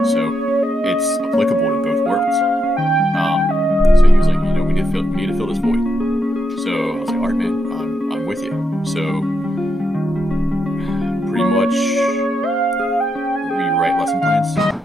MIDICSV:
0, 0, Header, 1, 3, 480
1, 0, Start_track
1, 0, Tempo, 715990
1, 1852, Time_signature, 4, 2, 24, 8
1, 9860, End_track
2, 0, Start_track
2, 0, Title_t, "Soft synth lead"
2, 0, Program_c, 0, 80
2, 0, Note_on_c, 0, 73, 89
2, 422, Note_on_c, 0, 75, 90
2, 432, Note_off_c, 0, 73, 0
2, 893, Note_on_c, 0, 73, 88
2, 903, Note_off_c, 0, 75, 0
2, 1379, Note_on_c, 0, 77, 101
2, 1389, Note_off_c, 0, 73, 0
2, 1851, Note_off_c, 0, 77, 0
2, 1855, Note_on_c, 0, 79, 113
2, 2349, Note_on_c, 0, 75, 96
2, 2360, Note_off_c, 0, 79, 0
2, 3542, Note_off_c, 0, 75, 0
2, 7633, Note_on_c, 0, 73, 95
2, 7983, Note_off_c, 0, 73, 0
2, 8016, Note_on_c, 0, 73, 93
2, 8335, Note_on_c, 0, 77, 101
2, 8345, Note_off_c, 0, 73, 0
2, 8716, Note_on_c, 0, 79, 93
2, 8726, Note_off_c, 0, 77, 0
2, 8953, Note_on_c, 0, 80, 95
2, 8963, Note_off_c, 0, 79, 0
2, 9045, Note_on_c, 0, 79, 110
2, 9055, Note_off_c, 0, 80, 0
2, 9436, Note_on_c, 0, 77, 93
2, 9446, Note_off_c, 0, 79, 0
2, 9525, Note_off_c, 0, 77, 0
2, 9529, Note_on_c, 0, 77, 103
2, 9623, Note_off_c, 0, 77, 0
2, 9770, Note_on_c, 0, 75, 97
2, 9860, Note_off_c, 0, 75, 0
2, 9860, End_track
3, 0, Start_track
3, 0, Title_t, "Clean electric guitar"
3, 0, Program_c, 1, 27
3, 0, Note_on_c, 1, 56, 66
3, 0, Note_on_c, 1, 58, 73
3, 0, Note_on_c, 1, 60, 63
3, 0, Note_on_c, 1, 68, 66
3, 79, Note_off_c, 1, 56, 0
3, 82, Note_on_c, 1, 61, 54
3, 102, Note_off_c, 1, 60, 0
3, 176, Note_off_c, 1, 68, 0
3, 176, Note_on_c, 1, 68, 54
3, 317, Note_off_c, 1, 61, 0
3, 320, Note_on_c, 1, 61, 53
3, 409, Note_off_c, 1, 68, 0
3, 417, Note_on_c, 1, 68, 51
3, 559, Note_off_c, 1, 61, 0
3, 562, Note_on_c, 1, 61, 55
3, 798, Note_off_c, 1, 61, 0
3, 801, Note_on_c, 1, 61, 54
3, 890, Note_off_c, 1, 58, 0
3, 893, Note_on_c, 1, 58, 70
3, 1039, Note_off_c, 1, 61, 0
3, 1041, Note_on_c, 1, 61, 52
3, 1124, Note_off_c, 1, 68, 0
3, 1132, Note_on_c, 1, 68, 54
3, 1278, Note_off_c, 1, 61, 0
3, 1281, Note_on_c, 1, 61, 52
3, 1369, Note_off_c, 1, 68, 0
3, 1377, Note_on_c, 1, 68, 57
3, 1521, Note_off_c, 1, 61, 0
3, 1524, Note_on_c, 1, 61, 53
3, 1616, Note_on_c, 1, 72, 58
3, 1762, Note_off_c, 1, 61, 0
3, 1765, Note_on_c, 1, 61, 53
3, 1860, Note_on_c, 1, 51, 74
3, 1912, Note_off_c, 1, 68, 0
3, 1912, Note_off_c, 1, 72, 0
3, 2001, Note_off_c, 1, 58, 0
3, 2004, Note_on_c, 1, 55, 56
3, 2024, Note_off_c, 1, 61, 0
3, 2102, Note_on_c, 1, 61, 54
3, 2236, Note_off_c, 1, 55, 0
3, 2244, Note_on_c, 1, 55, 54
3, 2335, Note_off_c, 1, 61, 0
3, 2337, Note_on_c, 1, 61, 57
3, 2473, Note_off_c, 1, 55, 0
3, 2481, Note_on_c, 1, 55, 53
3, 2579, Note_on_c, 1, 65, 63
3, 2716, Note_off_c, 1, 55, 0
3, 2724, Note_on_c, 1, 55, 54
3, 2812, Note_off_c, 1, 51, 0
3, 2820, Note_on_c, 1, 51, 68
3, 2955, Note_off_c, 1, 55, 0
3, 2963, Note_on_c, 1, 55, 56
3, 3055, Note_off_c, 1, 61, 0
3, 3058, Note_on_c, 1, 61, 52
3, 3200, Note_off_c, 1, 55, 0
3, 3208, Note_on_c, 1, 55, 56
3, 3306, Note_off_c, 1, 61, 0
3, 3308, Note_on_c, 1, 61, 56
3, 3443, Note_off_c, 1, 55, 0
3, 3450, Note_on_c, 1, 55, 56
3, 3543, Note_off_c, 1, 65, 0
3, 3546, Note_on_c, 1, 65, 58
3, 3679, Note_off_c, 1, 55, 0
3, 3687, Note_on_c, 1, 55, 54
3, 3774, Note_off_c, 1, 55, 0
3, 3776, Note_on_c, 1, 58, 77
3, 3835, Note_off_c, 1, 51, 0
3, 3923, Note_off_c, 1, 61, 0
3, 3926, Note_on_c, 1, 61, 53
3, 4021, Note_off_c, 1, 65, 0
3, 4024, Note_on_c, 1, 68, 55
3, 4166, Note_off_c, 1, 61, 0
3, 4169, Note_on_c, 1, 61, 55
3, 4254, Note_off_c, 1, 68, 0
3, 4262, Note_on_c, 1, 68, 53
3, 4405, Note_off_c, 1, 61, 0
3, 4408, Note_on_c, 1, 61, 54
3, 4509, Note_on_c, 1, 72, 62
3, 4649, Note_off_c, 1, 61, 0
3, 4652, Note_on_c, 1, 61, 52
3, 4742, Note_off_c, 1, 58, 0
3, 4745, Note_on_c, 1, 58, 73
3, 4886, Note_off_c, 1, 61, 0
3, 4888, Note_on_c, 1, 61, 56
3, 4977, Note_off_c, 1, 68, 0
3, 4985, Note_on_c, 1, 68, 54
3, 5124, Note_off_c, 1, 61, 0
3, 5127, Note_on_c, 1, 61, 51
3, 5220, Note_off_c, 1, 68, 0
3, 5228, Note_on_c, 1, 68, 55
3, 5364, Note_off_c, 1, 61, 0
3, 5367, Note_on_c, 1, 61, 56
3, 5454, Note_off_c, 1, 72, 0
3, 5462, Note_on_c, 1, 72, 59
3, 5609, Note_off_c, 1, 61, 0
3, 5611, Note_on_c, 1, 61, 50
3, 5706, Note_on_c, 1, 51, 73
3, 5757, Note_off_c, 1, 72, 0
3, 5760, Note_off_c, 1, 68, 0
3, 5845, Note_off_c, 1, 58, 0
3, 5848, Note_on_c, 1, 55, 51
3, 5868, Note_off_c, 1, 61, 0
3, 5943, Note_on_c, 1, 61, 51
3, 6079, Note_off_c, 1, 55, 0
3, 6087, Note_on_c, 1, 55, 54
3, 6182, Note_off_c, 1, 61, 0
3, 6184, Note_on_c, 1, 61, 55
3, 6321, Note_off_c, 1, 55, 0
3, 6329, Note_on_c, 1, 55, 51
3, 6418, Note_on_c, 1, 65, 60
3, 6560, Note_off_c, 1, 55, 0
3, 6568, Note_on_c, 1, 55, 54
3, 6659, Note_off_c, 1, 51, 0
3, 6667, Note_on_c, 1, 51, 71
3, 6800, Note_off_c, 1, 55, 0
3, 6808, Note_on_c, 1, 55, 53
3, 6906, Note_off_c, 1, 61, 0
3, 6909, Note_on_c, 1, 61, 49
3, 7040, Note_off_c, 1, 55, 0
3, 7048, Note_on_c, 1, 55, 51
3, 7143, Note_off_c, 1, 61, 0
3, 7146, Note_on_c, 1, 61, 55
3, 7285, Note_off_c, 1, 55, 0
3, 7292, Note_on_c, 1, 55, 57
3, 7381, Note_off_c, 1, 65, 0
3, 7384, Note_on_c, 1, 65, 59
3, 7516, Note_off_c, 1, 55, 0
3, 7524, Note_on_c, 1, 55, 47
3, 7610, Note_off_c, 1, 55, 0
3, 7612, Note_on_c, 1, 58, 76
3, 7680, Note_off_c, 1, 51, 0
3, 7852, Note_off_c, 1, 61, 0
3, 7854, Note_on_c, 1, 61, 57
3, 8095, Note_off_c, 1, 65, 0
3, 8098, Note_on_c, 1, 68, 54
3, 8335, Note_on_c, 1, 72, 64
3, 8570, Note_off_c, 1, 68, 0
3, 8578, Note_on_c, 1, 68, 59
3, 8815, Note_off_c, 1, 61, 0
3, 8817, Note_on_c, 1, 61, 57
3, 9046, Note_off_c, 1, 68, 0
3, 9054, Note_on_c, 1, 68, 58
3, 9292, Note_off_c, 1, 61, 0
3, 9295, Note_on_c, 1, 61, 58
3, 9533, Note_on_c, 1, 51, 76
3, 9594, Note_off_c, 1, 68, 0
3, 9594, Note_off_c, 1, 72, 0
3, 9767, Note_off_c, 1, 58, 0
3, 9770, Note_on_c, 1, 55, 59
3, 9790, Note_off_c, 1, 61, 0
3, 9860, Note_off_c, 1, 51, 0
3, 9860, Note_off_c, 1, 55, 0
3, 9860, End_track
0, 0, End_of_file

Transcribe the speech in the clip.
So it's applicable to both worlds. Um, so he was like, you know, we need to fill, we need to fill this void. So I was like, all right, man, I'm I'm with you. So pretty much, we write lesson plans,